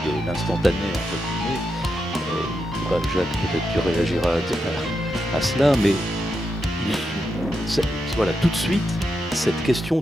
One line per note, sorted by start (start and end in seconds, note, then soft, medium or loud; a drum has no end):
0.02 0.33 A1 medium
0.02 0.17 A5 loud
0.06 0.30 A2 medium
0.06 0.30 E3 medium
0.17 0.33 G5 medium
0.35 0.63 A1 medium
0.35 0.60 A2 medium
0.35 0.60 E3 medium
0.35 0.53 A5 medium
0.35 china medium
0.65 0.93 D2 loud
0.65 0.94 D3 medium
0.65 0.95 A3 loud
0.65 0.95 D4 loud
0.65 kick loud
0.94 1.51 A1 loud
0.94 1.54 A2 loud
0.94 1.54 E3 loud
0.94 1.55 A3 loud
0.94 kick loud
0.94 crash loud
0.94 china medium
1.24 1.39 A#5 loud
1.40 1.53 G#5 medium
1.53 1.83 A1 medium
1.53 1.79 A2 medium
1.53 1.79 E3 medium
1.53 1.69 A5 medium
1.53 china medium
1.69 1.84 A#5 loud
1.84 2.13 F2 medium
1.84 2.13 F3 loud
1.84 2.13 C4 loud
1.84 2.14 F4 loud
1.84 1.97 C6 loud
1.84 kick loud
1.98 2.13 C#6 loud
2.14 2.43 D#2 loud
2.14 2.43 D#3 loud
2.14 2.43 A#3 loud
2.14 2.44 D#4 loud
2.14 2.29 C6 loud
2.14 snare loud
2.14 china medium
2.29 2.44 D6 loud
2.43 2.73 A1 medium
2.43 2.68 A2 medium
2.43 2.68 E3 medium
2.43 2.59 C6 loud
2.59 2.72 A#5 medium
2.72 3.02 A1 medium
2.72 2.99 A2 medium
2.72 2.98 E3 medium
2.72 3.15 C6 loud
2.72 china medium
3.04 3.32 D2 loud
3.04 3.34 D3 medium
3.04 3.34 A3 loud
3.04 3.34 D4 loud
3.04 kick loud
3.19 3.34 A#5 loud
3.34 3.90 A1 loud
3.34 3.94 A2 loud
3.34 3.94 E3 loud
3.34 3.94 A3 loud
3.34 3.49 A5 loud
3.34 kick loud
3.34 china medium
3.48 3.62 F5 loud
3.63 3.78 E5 loud
3.77 3.94 D5 medium
3.93 4.22 A1 medium
3.93 4.19 A2 medium
3.93 4.19 E3 medium
3.93 4.04 C5 medium
3.93 china medium
4.04 4.13 A#4 medium
4.13 4.24 C5 medium
4.23 4.51 F2 medium
4.23 4.53 F3 loud
4.23 4.53 C4 loud
4.23 4.54 F4 loud
4.23 4.39 D5 loud
4.23 kick loud
4.41 4.54 A#4 medium
4.52 4.81 D#2 loud
4.52 4.84 D#3 medium
4.52 4.84 A#3 loud
4.52 4.69 A4 medium
4.52 snare loud
4.52 china medium
4.56 4.84 D#4 loud
4.69 4.84 A#4 medium
4.83 5.11 A1 medium
4.83 5.09 A2 medium
4.83 5.09 E3 medium
4.83 4.96 C5 loud
4.97 5.54 C5 medium
5.12 5.41 A#1 medium
5.12 5.44 A#2 medium
5.12 5.44 F3 loud
5.12 5.44 A#3 medium
5.12 snare medium
5.42 5.71 C2 loud
5.42 5.73 C3 medium
5.42 5.73 G3 loud
5.42 5.73 C4 loud
5.42 mid tom loud
5.59 floor tom medium
5.74 6.30 A1 medium
5.74 6.33 A2 medium
5.74 6.33 E3 loud
5.74 6.33 A3 loud
5.74 kick loud
5.74 crash loud
5.74 china medium
6.32 6.61 A1 medium
6.32 6.58 A2 medium
6.32 6.58 E3 medium
6.32 china medium
6.63 6.91 F2 medium
6.63 6.92 F3 loud
6.63 6.93 C4 loud
6.63 6.92 F4 loud
6.63 kick loud
6.93 7.21 D#2 loud
6.93 7.22 D#3 medium
6.93 7.21 A#3 loud
6.93 7.23 D#4 loud
6.93 snare loud
6.93 china medium
7.22 7.50 A1 medium
7.22 7.47 A2 medium
7.22 7.47 E3 medium
7.51 7.80 A1 medium
7.51 7.77 A2 medium
7.51 7.77 E3 medium
7.51 china medium
7.81 8.11 D2 medium
7.81 8.11 D3 medium
7.81 8.11 A3 medium
7.81 8.12 D4 loud
7.81 kick loud
8.12 8.68 A1 loud
8.12 8.72 A2 loud
8.12 8.72 E3 loud
8.12 8.72 A3 loud
8.12 kick loud
8.12 china medium
8.72 9.00 A1 medium
8.72 8.97 A2 medium
8.72 8.97 E3 medium
8.72 china medium
9.01 9.30 F2 loud
9.01 9.31 F3 loud
9.01 9.31 C4 medium
9.01 9.32 F4 loud
9.01 kick loud
9.31 9.60 D#2 loud
9.31 9.61 D#3 medium
9.31 9.61 A#3 loud
9.31 9.61 D#4 loud
9.31 snare loud
9.31 china medium
9.61 9.90 A1 medium
9.61 9.86 A2 medium
9.61 9.86 E3 medium